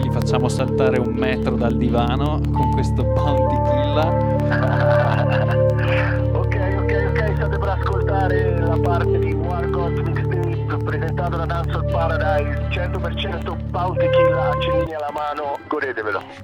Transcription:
Already playing: synth drone D2 A2, soft synth lead A#4
0.28 soft synth lead A4
2.56 singing bowl A5
3.01 soft synth lead C5
3.46 soft synth lead D5
3.92 soft synth lead C5
4.35 soft synth lead D5
4.80 soft synth lead D5
5.25 soft synth lead C5
6.15 soft synth lead A#4
7.98 soft synth lead A4
8.43 soft synth lead A4
8.90 soft synth lead G4
9.82 soft synth lead A4
11.66 soft synth lead D5
13.96 soft synth lead C5

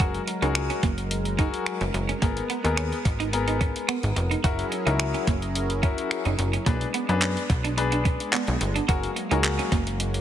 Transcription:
Already playing: analog synth pad G#3
0.00 analog synth bass F#1, analog synth pad F#3 A#4, grand piano F#4 G#4 A#4, kick, closed hi-hat
0.14 closed hi-hat
0.28 muted clean electric guitar stroke, closed hi-hat
0.42 analog synth bass C#2, clean electric guitar D#4, grand piano F#4 G#4 A#4, closed hi-hat
0.55 finger snap, muted clean electric guitar stroke, closed hi-hat
0.70 clean electric guitar C#4, closed hi-hat
0.83 analog synth bass F#1, clean electric guitar A#3, kick, closed hi-hat
0.98 closed hi-hat
1.11 closed hi-hat
1.25 closed hi-hat
1.38 clean electric guitar D#4, grand piano F#4 G#4 A#4, kick, closed hi-hat
1.54 closed hi-hat
1.66 finger snap, closed hi-hat
1.81 analog synth bass F#1, clean electric guitar C#4, closed hi-hat
1.94 analog synth bass F#1, muted clean electric guitar stroke, closed hi-hat
2.09 clean electric guitar C#4, closed hi-hat
2.22 analog synth bass G#1, clean electric guitar A#3, grand piano B3 G#4 A#4, analog synth pad B3, kick, closed hi-hat
2.37 closed hi-hat
2.50 clean electric guitar B3, closed hi-hat
2.64 analog synth bass D#2, grand piano B3 G#4 A#4, muted clean electric guitar stroke, closed hi-hat
2.77 clean electric guitar C#4, finger snap, closed hi-hat
2.92 closed hi-hat
3.05 analog synth bass G#1, muted clean electric guitar stroke, kick, closed hi-hat
3.20 clean electric guitar D#4, closed hi-hat
3.33 grand piano B3 G#4 A#4, muted clean electric guitar stroke, closed hi-hat
3.48 clean electric guitar D#4, closed hi-hat
3.61 clean electric guitar C#4, kick, closed hi-hat
3.76 closed hi-hat
3.88 clean electric guitar B3, finger snap, closed hi-hat
4.03 analog synth bass G#1, closed hi-hat
4.16 analog synth bass F1, muted clean electric guitar stroke, closed hi-hat
4.31 clean electric guitar D#4, closed hi-hat
4.44 analog synth bass F#1, analog synth pad F#3 C#4 E4 G#4 A#4, grand piano E4 F#4 A#4, clean electric guitar F#4, kick, closed hi-hat
4.59 closed hi-hat
4.72 muted clean electric guitar stroke, closed hi-hat
4.86 analog synth bass C#2, clean electric guitar D#4, grand piano E4 F#4 A#4, closed hi-hat
4.99 finger snap, muted clean electric guitar stroke, closed hi-hat
5.14 clean electric guitar C#4, closed hi-hat
5.27 analog synth bass F#1, clean electric guitar A#3, kick, closed hi-hat
5.42 closed hi-hat
5.55 closed hi-hat
5.70 closed hi-hat
5.83 clean electric guitar C#4, grand piano E4 F#4 A#4, kick, closed hi-hat
5.98 closed hi-hat
6.11 finger snap, closed hi-hat
6.25 analog synth bass F#1, clean electric guitar D#4, closed hi-hat
6.39 analog synth bass F#1, muted clean electric guitar stroke, closed hi-hat
6.53 clean electric guitar C#4, closed hi-hat
6.66 analog synth bass B1, analog synth pad G#3 B3 D4, clean electric guitar A#3, grand piano D4 G#4 B4, kick, closed hi-hat
6.81 closed hi-hat
6.94 clean electric guitar B3, closed hi-hat
7.09 analog synth bass F#2, grand piano D4 G#4 B4, muted clean electric guitar stroke, closed hi-hat
7.22 clean electric guitar C#4, clap, closed hi-hat
7.37 closed hi-hat
7.50 analog synth bass B1, muted clean electric guitar stroke, kick, closed hi-hat
7.64 clean electric guitar D4, closed hi-hat
7.77 grand piano D4 G#4 B4, muted clean electric guitar stroke, closed hi-hat
7.92 clean electric guitar D4, closed hi-hat
8.05 clean electric guitar C#4, kick, closed hi-hat
8.20 closed hi-hat
8.33 clean electric guitar B3, clap, closed hi-hat
8.47 analog synth bass B1, closed hi-hat
8.61 analog synth bass G1, muted clean electric guitar stroke, closed hi-hat
8.76 clean electric guitar D4, closed hi-hat
8.88 analog synth bass F#1, analog synth pad F#3 A#3, clean electric guitar F#4, grand piano F#4 G#4 A#4, kick, closed hi-hat
9.03 closed hi-hat
9.16 muted clean electric guitar stroke, closed hi-hat
9.31 analog synth bass C#2, clean electric guitar D#4, grand piano F#4 G#4 A#4, closed hi-hat
9.44 muted clean electric guitar stroke, clap, closed hi-hat
9.59 clean electric guitar C#4, closed hi-hat
9.72 analog synth bass F#1, clean electric guitar A#3, kick, closed hi-hat
9.87 closed hi-hat
10.00 closed hi-hat
10.14 closed hi-hat

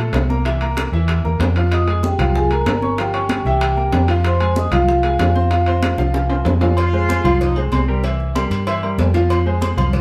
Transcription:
Already playing: fingered electric bass A#2
0.00 grand piano A3 A4 A5
0.13 fingered electric bass C2, high bongo, low bongo, high conga, high timbale, low timbale
0.29 grand piano A#3 A#4 A#5, high bongo, high conga
0.45 grand piano E3 E4 E5, high bongo, high conga, high timbale
0.61 grand piano A#3 A#4 A#5, high conga, high timbale
0.77 high bongo, high conga, high timbale, low timbale
0.92 fingered electric bass E2, grand piano E3 E4 E5, high bongo
1.08 high bongo, high conga, high timbale
1.24 fingered electric bass E2, grand piano A#3 A#4 A#5, high bongo, high conga
1.39 fingered electric bass F2, high bongo, low bongo, high conga, high timbale, low timbale
1.56 grand piano F3 F4 F5, high timbale
1.72 vibraphone D#5 D#6, high bongo, high conga, high timbale
1.87 grand piano G#3 G#4 G#5, high conga, high timbale
2.03 vibraphone G4 G5, high bongo, high conga, low timbale
2.19 fingered electric bass C2, grand piano F3 F4 F5, high bongo, high conga, low conga, high timbale
2.35 vibraphone G#4 G#5, high bongo, high conga, low conga
2.50 grand piano G#3 G#4 G#5, vibraphone A#4 A#5, high bongo, high conga, high timbale
2.66 fingered electric bass G1, high bongo, low bongo, high conga, high timbale, low timbale
2.82 grand piano C#4 C#5 C#6, high bongo, high conga
2.98 grand piano F3 F4 F5, vibraphone G4 G5, high bongo, high conga, high timbale
3.14 grand piano C#4 C#5 C#6, high conga, high timbale
3.29 high bongo, high conga, high timbale, low timbale
3.45 fingered electric bass C2, grand piano E3 E4 E5, vibraphone G4 G5, high bongo
3.61 high bongo, high conga, high timbale
3.77 grand piano A#3 A#4 A#5, high bongo, high conga
3.92 fingered electric bass F2, high bongo, low bongo, high conga, high timbale, low timbale
4.08 grand piano F3 F4 F5, high timbale
4.24 vibraphone C5 C6, high bongo, high conga, high timbale
4.40 grand piano G#3 G#4 G#5, high conga, high timbale
4.56 vibraphone D#5 D#6, high bongo, high conga, low timbale
4.71 fingered electric bass C2, grand piano F3 F4 F5, vibraphone F4 F5, high bongo, high conga, low conga, high timbale
4.88 high bongo, high conga
5.03 grand piano G#3 G#4 G#5, high bongo, high conga, high timbale
5.19 fingered electric bass F2, high bongo, low bongo, high conga, high timbale, low timbale
5.35 grand piano C4 C5 C6, high bongo, high conga
5.51 grand piano F3 F4 F5, high bongo, high conga, high timbale
5.66 grand piano C4 C5 C6, high conga, high timbale
5.83 high bongo, high conga, high timbale, low timbale
5.98 fingered electric bass C2, grand piano F3 F4 F5, high bongo
6.14 high bongo, high conga, high timbale
6.30 grand piano C4 C5 C6, high conga, high timbale
6.45 fingered electric bass F2, low bongo, high conga, low timbale
6.61 grand piano F3 F4 F5, low bongo, low timbale
6.77 trombone section F4, cowbell, high conga, low agogo
6.93 grand piano G#3 G#4 C5, high conga
7.08 grand piano G#3 G#4 C5, cowbell, high conga, low timbale, low agogo
7.24 fingered electric bass C2, grand piano F3 F4 F5, high conga, low conga, low agogo
7.40 trombone section D#4, cowbell, high conga, low conga
7.56 grand piano G#3 G#4 C5, high conga, low agogo
7.65 trombone section C4
7.72 fingered electric bass C2, cowbell, high conga, low timbale, low agogo
7.88 grand piano G3 G4 A#4
8.04 grand piano E3 E4 E5, cowbell, high conga, low agogo
8.20 high conga
8.35 grand piano G3 G4 A#4, cowbell, high conga, low timbale, low agogo
8.50 fingered electric bass G2, cowbell, low agogo
8.67 grand piano E3 E4 E5, cowbell, high conga, low agogo
8.83 grand piano G3 G4 A#4, high conga, low agogo
8.98 fingered electric bass F2, cowbell, high conga, low timbale
9.14 grand piano F3 F4 F5, cowbell, high conga
9.30 cowbell, high conga, low agogo
9.46 grand piano G#3 G#4 C5, high conga
9.61 grand piano G#3 G#4 C5, cowbell, high conga, low timbale, low agogo
9.77 fingered electric bass C2, grand piano F3 F4 F5, high conga, low conga, low agogo
9.93 cowbell, high conga, low conga

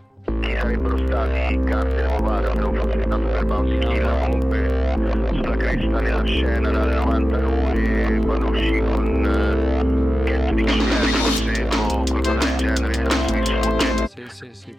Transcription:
0.28 wobble bass A1, analog synth pad A3 C4 E4 C5
0.80 wobble bass C2
2.19 wobble bass A1
2.71 wobble bass A1
3.05 wobble bass A1
3.57 wobble bass C2
4.96 wobble bass A1
5.48 wobble bass A1
5.83 wobble bass A1, analog synth pad A4
6.35 wobble bass C2
7.74 wobble bass A1
8.26 wobble bass A1
8.60 wobble bass A1
9.12 wobble bass C2
10.51 wobble bass A1
10.68 snare, reverse cymbal
10.80 snare
10.91 snare
11.03 wobble bass A1, snare
11.15 snare
11.26 snare
11.38 wobble bass A1, analog synth pad C5, closed hi-hat
11.55 closed hi-hat
11.72 snare, closed hi-hat
11.90 wobble bass C2, closed hi-hat
12.07 closed hi-hat
12.24 brass ensemble A3 E4 C5, closed hi-hat
12.42 snare, closed hi-hat
12.59 closed hi-hat
12.76 closed hi-hat
12.94 closed hi-hat
13.03 brass ensemble A3 E4 C5
13.11 snare, closed hi-hat
13.28 wobble bass A1, closed hi-hat
13.46 closed hi-hat
13.63 closed hi-hat
13.81 wobble bass A1, snare, closed hi-hat
13.98 closed hi-hat

